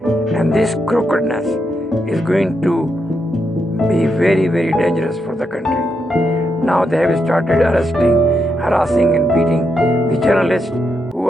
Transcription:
X:1
M:4/4
L:1/16
Q:1/4=65
K:Am
V:1 name="Grand piano"
[Ad]2 [Ge]2 [Ad]2 [Ec]2 [E^c]6 z2 | [Ae]4 [B^g]4 [ca]2 [Af]4 [^Ge]2 | [^Ge]2 [Fd]4 [Fd]2 [Ge]2 [Af]2 [Ge]4 |]
V:2 name="Grand piano" clef=bass
A,, E, A, D A, D A, D A,, E, ^C E, C E, A,, E, | A,,2 E,2 A,4 C2 E,2 C2 E,2 | E,,2 B,,4 B,2 E,2 B,,2 ^G,2 B,,2 |]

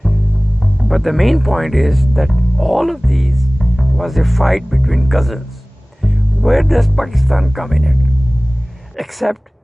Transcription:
X:1
M:4/4
L:1/16
Q:1/4=80
K:Bbmix
V:1 name="Fingered electric bass" clef=bass
A,,,3 G,,, A,,, z C,,2 z D,, C,,2 B,,,2 z2 | C,,3 B,,, C,, z B,,,2 z C,, C,,2 z4 | A,,,3 G,,, A,,, z C,,2 z D,, C,,2 B,,,2 z2 |]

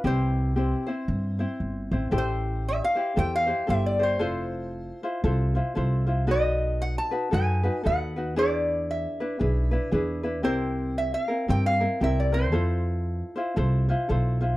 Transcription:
X:1
M:4/4
L:1/16
Q:"Swing" 1/4=115
K:Am
V:1 name="Resonator guitar played with a steel bar"
c12 z4 | [K:Flyd] c4 e f3 g f3 e d c2- | c6 z8 z2 | ^d4 ^f a3 ^g4 f4 |
d4 e8 z4 | c4 e f3 g f3 e d c2- | c6 z8 z2 |]
V:2 name="Ukulele"
[CEGc]4 [CEGc]2 [CEc]4 [CEc]4 [CEc]2 | [K:Flyd] [EGAc]6 [EGc]2 [EGAc]2 [EGc]2 [EGAc]2 [EGc]2 | [EFAc]6 [EFc]2 [EFAc]2 [EFc]2 [EFAc]2 [EFc]2 | [^D^FAB]6 [DFB]2 [DFAB]2 [DFB]2 [DFAB]2 [DFB]2 |
[DE^GB]6 [DEB]2 [DEGB]2 [DEB]2 [DEGB]2 [DEB]2 | [CEG_B]6 [CEB]2 [CEGB]2 [CEB]2 [CEGB]2 [CEB]2 | [EFAc]6 [EFc]2 [EFAc]2 [EFc]2 [EFAc]2 [EFc]2 |]
V:3 name="Upright bass" clef=bass
C,,8 G,,4 G,,,2 A,,,2 | [K:Flyd] A,,,8 E,,4 G,,,4 | F,,,8 C,,4 C,,4 | B,,,8 ^F,,4 ^D,,4 |
E,,8 B,,,4 E,,4 | C,,8 G,,4 C,,4 | F,,8 C,,4 B,,,4 |]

